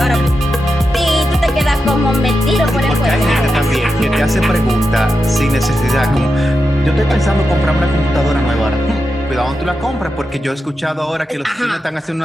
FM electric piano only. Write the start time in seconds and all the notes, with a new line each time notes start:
Already playing: C#3 C#4 F4 C5 F5
1.85 A3 E4 G#4
1.90 B4 C#5
3.99 A3 E4 G#4
4.04 B4 D#5
5.63 G#5
5.77 A5
5.90 B5
6.04 G#5
6.10 C#3 C#4
6.16 F4 C5
6.23 D#5